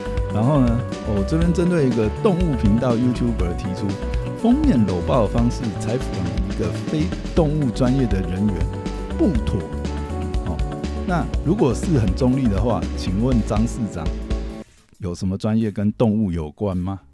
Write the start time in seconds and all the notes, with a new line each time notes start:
Already playing: G2 G3 D4 F#4 B4
0.05 G1 A3, closed hi-hat
0.17 G2, muted clean electric guitar stroke, kick, closed hi-hat
0.30 G3 D4 F#4 B4, closed hi-hat
0.42 C#5, closed hi-hat
0.55 G1 A3, closed hi-hat
0.67 G2 G3 D4 F#4 B4, muted clean electric guitar stroke, kick, closed hi-hat
0.79 A3, closed hi-hat
0.91 G3 D4 F#4 B4 D5, snare, tambourine
1.05 D2, closed hi-hat
1.17 C2 G3, closed hi-hat
1.30 C#2, closed hi-hat
1.41 D2 D3 A3 D4 F#4 B4 C#5, kick, closed hi-hat
1.54 closed hi-hat
1.66 B3, closed hi-hat
1.78 D3 A3 D4 F#4 C#5, muted clean electric guitar stroke, closed hi-hat
1.91 A4, snare, tambourine
2.03 D2 A3, closed hi-hat
2.16 D3, muted clean electric guitar stroke, closed hi-hat
2.28 F#3 A3 D4 F#4 C#5, closed hi-hat
2.40 kick, closed hi-hat
2.52 D2 A3, closed hi-hat
2.65 D3 A3 D4 F#4 C#5, muted clean electric guitar stroke, kick, closed hi-hat
2.78 A3, closed hi-hat
2.89 A3 D4 E4 F#4 C#5, snare, tambourine
3.02 A2, closed hi-hat
3.15 A1 F#3, closed hi-hat
3.27 A#1, closed hi-hat
3.39 B1 B2 D3 A3 B3 D4 F#4 C#5, kick, closed hi-hat
3.52 closed hi-hat
3.64 B3 A4, closed hi-hat
3.77 B2 B3 D4 F#4 C#5, muted clean electric guitar stroke, closed hi-hat
3.89 B4, snare, tambourine
4.02 B1 A3, closed hi-hat
4.14 B2, muted clean electric guitar stroke, kick, closed hi-hat
4.26 F#3 B3 D4 F#4 C#5, closed hi-hat
4.39 A4, closed hi-hat
4.51 B1 A3, closed hi-hat
4.63 B2 B3 D4 F#4 C#5, muted clean electric guitar stroke, kick, closed hi-hat
4.76 A3, closed hi-hat
4.88 B3 D4 F#4 B4 C#5, snare, tambourine
5.01 E2, closed hi-hat
5.13 G1 F#3, closed hi-hat
5.26 G#1, closed hi-hat
5.37 A1 A2 G3 A3 C#4 E4 G4 A4 C#5, kick, snare
5.50 snare
5.63 B3 G4, snare
5.74 A2 A3 E4 G4 C#5, muted clean electric guitar stroke
5.88 snare
6.00 A1 A3, snare
6.13 A2, muted clean electric guitar stroke, snare
6.24 G3 A3 E4 G4 C#5, snare
6.38 kick
6.50 A1 A3, snare
6.62 A2 A3 E4 G4 C#5, muted clean electric guitar stroke, snare
6.75 G3, snare
6.87 A3 E4 G4 C#5, snare
6.99 E2, snare
7.12 F1 G3, snare
7.24 F#1, snare
7.36 G1 G2 G3 A3 D4 F#4 B4, kick, closed hi-hat
7.50 closed hi-hat
7.62 B3, closed hi-hat
7.73 G1 G3 D4 F#4 B4, muted clean electric guitar stroke, closed hi-hat
7.86 G1 F#4, snare
7.99 A3, closed hi-hat
8.10 A1 G3 D4 F#4 B4, muted clean electric guitar stroke, kick, closed hi-hat
8.24 G3, closed hi-hat
8.35 G3 D4 F#4 A4 B4, closed hi-hat
8.48 G1 A3, closed hi-hat
8.61 G2, muted clean electric guitar stroke, kick, closed hi-hat
8.73 G3 A3 D4 F#4 A4 B4, closed hi-hat
8.86 G1, snare
8.97 G3 D4 F#4 B4, closed hi-hat
9.10 C#2 G3 B4, closed hi-hat
9.23 closed hi-hat
9.35 D2 D3 A3 C#4 D4 F#4 B4 C#5, kick, closed hi-hat
9.48 closed hi-hat
9.60 B3, closed hi-hat
9.72 D2 A3 D4 F#4 C#5, muted clean electric guitar stroke, closed hi-hat
9.85 D2 A4, snare
9.97 A3, closed hi-hat
10.09 E2 A3 D4 F#4 C#5, muted clean electric guitar stroke, closed hi-hat
10.22 F#3, closed hi-hat
10.34 A3 D4 F#4 C#5, kick, closed hi-hat
10.46 D2 A3, closed hi-hat
10.59 D3, muted clean electric guitar stroke, kick, closed hi-hat
10.71 A3 D4 F#4 C#5, closed hi-hat
10.84 D2, snare
10.96 A3 D4 F#4 C#5, closed hi-hat
11.08 A#1 F#3, closed hi-hat
11.21 closed hi-hat
11.32 B1 B2 A3 B3 C#4 D4 F#4 C#5, kick, closed hi-hat
11.46 closed hi-hat
11.58 B3, closed hi-hat
11.70 B1 B3 D4 F#4 C#5, muted clean electric guitar stroke, closed hi-hat
11.83 B1, snare
11.95 A3, closed hi-hat
12.07 C#2 B3 D4 F#4 C#5, muted clean electric guitar stroke, kick, closed hi-hat
12.20 F#3, closed hi-hat
12.32 B3 D4 F#4 C#5, closed hi-hat
12.45 B1 A3, closed hi-hat
12.57 B2, muted clean electric guitar stroke, kick, closed hi-hat
12.69 A3 B3 D4 F#4 C#5, closed hi-hat
12.82 C#2, snare
12.94 B3 D4 F#4 C#5, closed hi-hat
13.07 G#1 F#3, closed hi-hat
13.20 closed hi-hat
13.31 A1 A2 G3 A3 E4 G4 C#5, kick, snare, crash
13.56 A1 A3 E4 G4 C#5, kick, snare
14.05 A1 A3 E4 G4 C#5, kick, snare
14.30 A1 A3 E4 G4 C#5, kick, snare, crash